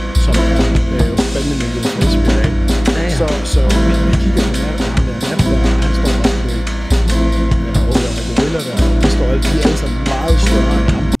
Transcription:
Already playing: A1 G3 B3 C4 E4
0.15 A1, tambourine
0.29 F3 A3, tambourine
0.34 C4, ride
0.39 E4
0.56 snare, tambourine
0.75 kick, ride
0.99 kick, tambourine, low conga
1.17 snare, open hi-hat, tambourine
1.41 ride, tambourine
1.60 ride
1.83 snare, tambourine
1.98 A1 G3 B3, kick, ride, tambourine
2.04 D4 E4
2.25 snare, tambourine
2.44 kick, ride
2.68 snare, tambourine
2.85 snare, ride, tambourine
3.09 tambourine
3.28 snare, ride
3.51 A1, tambourine
3.67 G3 A3, ride, tambourine
3.73 C4 E4
3.94 tambourine
4.13 kick, ride
4.37 snare, tambourine
4.54 ride, tambourine
4.78 snare, tambourine
4.97 kick, ride, low conga
5.21 snare, tambourine
5.37 A1 G3 B3, kick, ride, tambourine
5.42 C4 E4
5.64 snare, tambourine
5.82 ride
6.05 snare, tambourine
6.24 snare, ride, tambourine
6.48 tambourine
6.67 ride
6.90 A1, snare, tambourine
7.06 F3 A3, ride, tambourine
7.12 C4 E4
7.32 tambourine
7.51 kick, ride
7.74 kick, tambourine, low conga
7.91 snare, open hi-hat, tambourine
8.16 ride, tambourine
8.36 snare, ride
8.59 tambourine
8.73 G3 B3, tambourine
8.78 A1 D4 E4, snare, ride
9.01 snare, ride, tambourine
9.42 snare, ride, tambourine
9.61 snare, ride, tambourine
9.86 tambourine
10.06 snare, ride
10.28 A1, tambourine
10.43 G3 A3, ride, tambourine
10.49 C4 E4
10.71 tambourine
10.88 kick, ride
11.12 tambourine

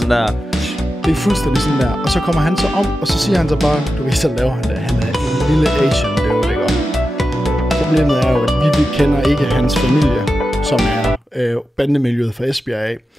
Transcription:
Already playing: F#3 B3 D4 F#4
0.02 B1, kick, closed hi-hat
0.27 B1, closed hi-hat
0.53 D2, snare, closed hi-hat
0.78 B1, closed hi-hat
1.04 G1 G3 B3 D4 G4, kick, closed hi-hat
1.17 mid tom
1.30 G1 B4, closed hi-hat
1.43 G1
1.55 G1 A4, snare, closed hi-hat
1.68 mid tom
1.81 G1, kick, closed hi-hat
2.07 G1 G4, kick, closed hi-hat
2.33 G1, closed hi-hat
2.58 G1 G4, snare, closed hi-hat
2.84 G1, closed hi-hat
3.09 A1 E3 A3 C#4 E4 A4, kick, closed hi-hat
3.22 mid tom
3.35 A1, kick, closed hi-hat, mid tom
3.48 A1
3.61 A1, snare, closed hi-hat
3.74 mid tom
3.86 A1, closed hi-hat
4.12 A1, kick, closed hi-hat
4.38 A1, closed hi-hat
4.63 C#2, closed hi-hat, high tom
4.76 mid tom
4.89 A1, closed hi-hat, mid tom
5.02 floor tom
5.15 B1 F#3 B3 D4 F#4 B4, kick, closed hi-hat, crash
5.27 mid tom
5.40 B1 A4, closed hi-hat, cowbell
5.53 B1
5.66 B1 B4 E5, snare, closed hi-hat
5.79 mid tom
5.91 B1 D5, kick, closed hi-hat
6.01 D5 E5
6.17 B1 B4, kick, closed hi-hat
6.30 B4
6.43 B1 F#4, closed hi-hat
6.56 D5
6.68 B1, snare, closed hi-hat
6.94 B1 E5, closed hi-hat
7.20 B1 D4 F#4 B4, kick, closed hi-hat
7.32 mid tom
7.45 B1 A4, closed hi-hat, cowbell
7.58 B1
7.71 B1 B4 E5, snare, closed hi-hat
7.84 mid tom
7.97 B1 D5, closed hi-hat
8.09 D5
8.22 B1 D4 F#4 C#5 D5, kick, closed hi-hat
8.35 B4
8.48 B1 D5, closed hi-hat
8.61 D5
8.73 D2, snare, closed hi-hat
8.99 G1 G3 D4 G4 B4, closed hi-hat
9.25 D5, kick, closed hi-hat
9.38 mid tom
9.50 G1 A4, closed hi-hat, cowbell
9.63 G1
9.76 G1 B4, snare, closed hi-hat
9.89 mid tom
10.02 G1 D5, kick, closed hi-hat
10.27 G1 A4, kick, closed hi-hat
10.40 B4
10.53 G1, closed hi-hat
10.66 D5
10.79 G1 G4, snare, closed hi-hat
11.04 G1 D4 G4 B4 E5, closed hi-hat

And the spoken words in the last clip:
den der Det er fuldstændig sådan der. Og så kommer han så om, og så siger han så bare, du ved, så laver han det. Han er en lille Asian dude, ikke? Problemet er jo, at vi, vi kender ikke hans familie, som er øh, bandemiljøet fra Esbjerg af.